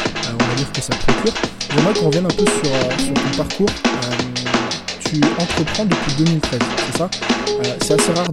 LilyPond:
<<
  \new Staff \with { instrumentName = "FM electric piano" } { \time 4/4 \key ees \minor \tempo 4 = 174 r1 | r4. aes'8 r8. aes'8 r8. | r8 des'16 des'4 r2 r16 | r1 |
r1 | r4. aes'8 r8. aes'8 r8. | }
  \new Staff \with { instrumentName = "Sub bass" } { \clef bass \time 4/4 \key ees \minor aes,,2 r4. ges,,8 | ees,,2 ees,,2 | bes,,2 r4. f,,8 | ges,,2 ges,,2 |
aes,,2 r8 ees,,8 des,8 aes,,8 | ees,,2 ees,,2 | }
  \new DrumStaff \with { instrumentName = "Drums" } \drummode { \time 4/4 <hh bd>16 sn16 <hh tamb>8 <hh sn>16 sn16 <hh tamb>8 hh8 <hh bd sn tamb>16 <hh tamb>16 <hh sn tamb>16 <hh bd>16 <hh tamb>16 <hh sn>16 | <hh bd>8 <hh tamb>16 sn16 <hh sn>8 <hh tamb>8 hh8 <hh bd tamb>16 <hh tamb>16 <hh sn tamb>16 bd16 <hh hho tamb>16 <hh sn>16 | <hh bd>16 sn16 <hh tamb>8 <hh sn>16 sn16 <hh tamb>8 hh8 <hh bd sn tamb>16 <hh tamb>16 <hh sn tamb>16 <hh bd>16 <hh tamb>16 <hh sn>16 | <hh bd>8 <hh tamb>16 sn16 <hh sn>8 <hh tamb>8 hh8 <hh bd tamb>16 <hh tamb>16 <hh sn tamb>16 bd16 <hh hho tamb>16 <hh sn>16 |
<hh bd>16 sn16 <hh tamb>8 <hh sn>16 sn16 <hh tamb>16 tamb16 hh8 <hh bd sn tamb>16 <hh tamb>16 <hh sn tamb>16 <hh sn>16 <hh sn tamb>16 hh16 | <hh bd>8 <hh tamb>16 sn16 <hh sn>8 <hh tamb>8 hh8 <hh bd tamb>16 <hh tamb>16 <hh sn tamb>16 bd16 <hh hho tamb>8 | }
>>